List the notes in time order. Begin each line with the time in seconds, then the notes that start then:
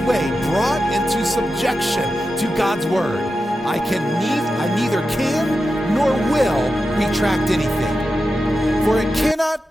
Already playing: F1 C3 F3 G#3 F4 A#4 G#5 G#6
3.27 F1
3.32 A#2
3.45 D#3
4.09 D#4
5.04 G#4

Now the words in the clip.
way brought into subjection to God's word, I can neither, I neither can nor will retract anything. For it cannot